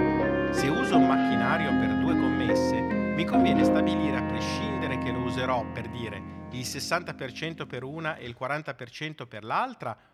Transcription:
Already playing: felt piano C#2 G#2 F3 D#4 C#5 G5, double bass C#2, cello D#4
0.20 cello F4, felt piano C#5
0.56 felt piano F3, cello G4
0.92 double bass F1, felt piano F2 F5, cello G#4
1.30 felt piano G#3
1.69 felt piano C3
2.08 felt piano D#4, cello G#4
2.49 cello A#4, felt piano C5
2.90 felt piano G#3, cello C5
3.32 double bass F1, felt piano F2 F5, cello D#3
3.40 felt piano F3
3.46 felt piano G#3
3.54 felt piano D#4
3.61 felt piano C5
3.68 felt piano D#5

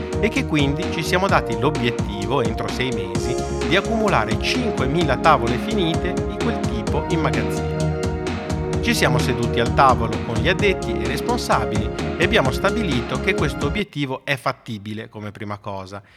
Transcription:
Already playing: analog polysynth D#4 F#4 A#4
0.13 fm bass D#2, kick, closed hi-hat
0.36 fm bass D#2, closed hi-hat
0.59 fm bass D#2, kick, closed hi-hat
0.82 fm bass F2, snare, closed hi-hat
1.06 fm bass D#2, closed hi-hat
1.29 fm bass A#1, analog polysynth D4 F4 A#4, kick, closed hi-hat
1.52 fm bass A#1, closed hi-hat
1.64 fm bass A#1
1.75 fm bass A#1, snare, closed hi-hat
1.99 fm bass A#1, kick, closed hi-hat
2.22 fm bass A#1, closed hi-hat
2.45 fm bass A#1, kick, closed hi-hat
2.68 fm bass C2, snare, closed hi-hat
2.92 fm bass A#1, closed hi-hat
3.15 fm bass C#2, string machine C#3 F3 G#3 D#4 F4, analog polysynth C#4 F4 G#4, kick, closed hi-hat, crash
3.38 fm bass C#2, closed hi-hat
3.50 fm bass C#2
3.61 fm bass C#2, snare, closed hi-hat
3.85 fm bass C#2, closed hi-hat
4.08 fm bass C#2, closed hi-hat
4.31 fm bass C#2, kick, closed hi-hat
4.54 fm bass D#2, snare, closed hi-hat
4.77 fm bass C#2, kick, closed hi-hat
5.01 fm bass C#2, kick, closed hi-hat
5.24 fm bass C#2, closed hi-hat
5.36 fm bass C#2
5.47 fm bass C#2, snare, closed hi-hat
5.71 fm bass C#2, closed hi-hat
5.94 fm bass C#2, kick, closed hi-hat
6.17 fm bass C#2, kick, closed hi-hat
6.40 fm bass D#2, snare, closed hi-hat
6.64 fm bass C#2, kick, closed hi-hat
6.87 fm bass D#2, string machine D#3 F#3 A#3 F#4 F5, analog polysynth D#4 F#4 A#4, kick, closed hi-hat
7.10 fm bass D#2, closed hi-hat
7.22 fm bass D#2
7.33 fm bass D#2, snare, closed hi-hat
7.57 fm bass D#2, closed hi-hat
7.80 fm bass D#2, closed hi-hat
8.03 fm bass D#2, kick, closed hi-hat
8.27 fm bass F2, snare, closed hi-hat
8.50 fm bass D#2, kick, closed hi-hat
8.73 fm bass D#2, string machine D#4, kick, closed hi-hat
8.96 fm bass D#2, closed hi-hat
9.08 fm bass D#2
9.19 fm bass D#2, snare, closed hi-hat
9.43 fm bass D#2, closed hi-hat
9.66 fm bass D#2, kick, closed hi-hat
9.89 fm bass D#2, kick, closed hi-hat
10.13 fm bass F2, snare, closed hi-hat
10.36 fm bass D#2, kick, closed hi-hat
10.59 fm bass C#2, string machine C#3 F3 G#3 F5, analog polysynth C#4 F4 G#4, kick, closed hi-hat
10.82 fm bass C#2, closed hi-hat
10.94 fm bass C#2
11.05 fm bass C#2, snare, closed hi-hat
11.29 fm bass C#2, closed hi-hat
11.52 fm bass C#2, closed hi-hat
11.75 fm bass C#2, kick, closed hi-hat
11.99 fm bass D#2, snare, closed hi-hat
12.22 fm bass C#2, kick, closed hi-hat
12.45 fm bass C#2, kick, closed hi-hat
12.68 fm bass C#2, closed hi-hat
12.80 fm bass C#2
12.91 fm bass C#2, snare, closed hi-hat
13.15 fm bass C#2, closed hi-hat
13.38 fm bass C#2, kick, closed hi-hat
13.61 fm bass C#2, kick, closed hi-hat

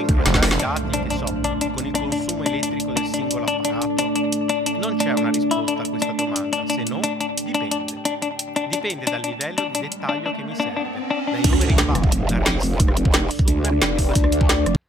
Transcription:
Already playing: ambient pad A3 D4 C5 F5
0.09 wobble bass D2, kick, closed hi-hat
0.26 wobble bass F1, snare, closed hi-hat
0.34 kick, snare
0.43 snare, open hi-hat
0.51 snare
0.59 ambient pad A3 D4 D5 A5, clean electric guitar D4, closed hi-hat, impact
0.76 closed hi-hat
0.93 clean electric guitar D4, closed hi-hat
1.10 clean electric guitar D4, closed hi-hat
1.27 closed hi-hat
1.44 clean electric guitar D4, closed hi-hat
1.61 clean electric guitar D4, closed hi-hat
1.78 closed hi-hat
1.95 clean electric guitar D4, closed hi-hat
2.12 clean electric guitar D4, closed hi-hat
2.29 closed hi-hat
2.46 clean electric guitar D4, closed hi-hat
2.63 clean electric guitar D4, closed hi-hat
2.80 closed hi-hat
2.97 clean electric guitar D4, closed hi-hat
3.14 clean electric guitar D4, closed hi-hat
3.31 closed hi-hat
3.48 clean electric guitar D4, closed hi-hat
3.65 clean electric guitar D4, closed hi-hat
3.82 closed hi-hat
3.99 clean electric guitar D4, closed hi-hat
4.16 clean electric guitar D4, closed hi-hat
4.32 closed hi-hat
4.49 clean electric guitar D4, closed hi-hat
4.66 clean electric guitar D4, closed hi-hat
4.83 closed hi-hat
5.00 clean electric guitar D4, closed hi-hat
5.17 clean electric guitar D4, closed hi-hat
5.34 closed hi-hat
5.51 clean electric guitar E4, closed hi-hat
5.68 clean electric guitar D4, closed hi-hat
5.85 closed hi-hat
6.02 clean electric guitar D4, ambient pad G5, closed hi-hat
6.19 clean electric guitar D4, closed hi-hat
6.36 closed hi-hat
6.53 clean electric guitar D4, closed hi-hat
6.70 clean electric guitar D4, closed hi-hat
6.87 closed hi-hat
7.03 clean electric guitar D4, closed hi-hat
7.20 clean electric guitar D4, closed hi-hat
7.38 closed hi-hat
7.54 clean electric guitar D4, closed hi-hat
7.71 clean electric guitar D4, closed hi-hat
7.88 closed hi-hat
8.05 clean electric guitar D4, closed hi-hat
8.22 clean electric guitar D4, closed hi-hat
8.39 closed hi-hat
8.56 clean electric guitar D4, closed hi-hat
8.73 clean electric guitar D4, closed hi-hat, riser
8.90 closed hi-hat
9.07 clean electric guitar D4, closed hi-hat
9.24 clean electric guitar D4, closed hi-hat
9.41 closed hi-hat
9.58 clean electric guitar D4, closed hi-hat
9.75 clean electric guitar D4, closed hi-hat
9.92 closed hi-hat
10.09 clean electric guitar D4
10.26 clean electric guitar D4
10.60 clean electric guitar D4
10.76 clean electric guitar D4
11.10 clean electric guitar D4
11.27 clean electric guitar D4
11.44 wobble bass D2, ambient pad D4 A4 D5, kick, closed hi-hat, crash, impact
11.53 cross-stick
11.61 closed hi-hat
11.70 kick
11.78 snare, closed hi-hat
11.95 wobble bass F1, cross-stick, closed hi-hat
12.04 kick
12.12 closed hi-hat
12.29 closed hi-hat
12.46 snare, closed hi-hat
12.63 open hi-hat
12.80 kick, closed hi-hat
12.88 cross-stick
12.97 closed hi-hat
13.05 kick
13.14 snare, closed hi-hat
13.31 closed hi-hat
13.39 kick
13.48 wobble bass D2, closed hi-hat
13.65 closed hi-hat
13.82 wobble bass F1, snare, closed hi-hat
13.98 kick, open hi-hat
14.15 wobble bass D2, kick, closed hi-hat
14.24 cross-stick
14.32 closed hi-hat
14.41 kick
14.49 snare, closed hi-hat
14.66 wobble bass F1, cross-stick, closed hi-hat

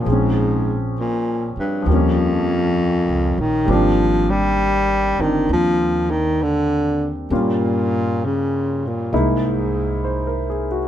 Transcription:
Already playing: baritone saxophone A#2
0.01 grand piano F3 G#4
0.06 upright bass A#1, grand piano C4
0.10 baritone saxophone G#2, grand piano C#4
0.99 baritone saxophone A#2
1.57 baritone saxophone G2, muted upright bass stroke
1.82 upright bass D#2, grand piano F3 G3
1.89 baritone saxophone F2, grand piano A#3
1.93 grand piano C#4
3.08 upright bass C#2
3.38 upright bass A#1, baritone saxophone D#3
3.65 upright bass G#1, grand piano G3 A#3 C4
3.70 baritone saxophone F3, grand piano D4
4.30 baritone saxophone G3
5.18 upright bass G1, baritone saxophone D#3, grand piano C4 D4
5.49 upright bass D#2, baritone saxophone F3
6.10 baritone saxophone D#3
6.42 baritone saxophone D3
7.30 upright bass G2, baritone saxophone A#2, grand piano G3 A#3 C#4 F4
8.25 baritone saxophone C#3
8.86 baritone saxophone A#2
9.13 upright bass C2, grand piano G#3 A#3 D#4 E4
9.18 baritone saxophone G#2
10.04 grand piano C5
10.27 grand piano A#4
10.50 grand piano G#4
10.72 grand piano F#4

